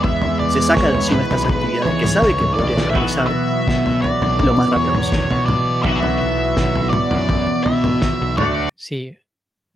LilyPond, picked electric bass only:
\new Staff \with { instrumentName = "Picked electric bass" } { \clef bass \time 4/4 \key b \dorian \tempo 4 = 83 e,4 e,8 r16 b,,8 r16 e8 cis,8 b,,8 | b,,8 r8 b,8 r16 b,,8 r16 e,8. b,8. | b,,4 b,,8 r16 fis,8 r16 b,8 r16 b,,16 d,8 | }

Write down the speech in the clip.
se saca de encima estas actividades que sabe que podría realizar lo más rápido posible. Sí.